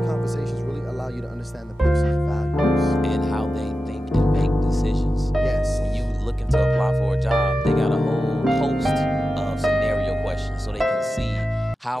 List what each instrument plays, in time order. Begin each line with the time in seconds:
Already playing: upright bass A#1, grand piano D3 F3 G3 A#3 G4 A#4 D5
1.79 upright bass D2, grand piano C5
1.85 grand piano F4
2.53 grand piano D3 F3
2.59 grand piano G#3 D5
2.63 grand piano C4 F4
4.11 upright bass G1, grand piano D#3 F3 B3
4.16 grand piano D3
5.35 grand piano D#5
6.49 upright bass C2
6.53 grand piano A#4 D#5
7.31 grand piano D5
7.65 upright bass B1, grand piano D3 D#3 G3 A#3
8.41 grand piano G3 C4
8.47 grand piano F5
8.83 upright bass G1, grand piano D#5 G5
9.64 grand piano D#5
10.78 grand piano C5 E5, muted upright bass stroke
11.17 upright bass A1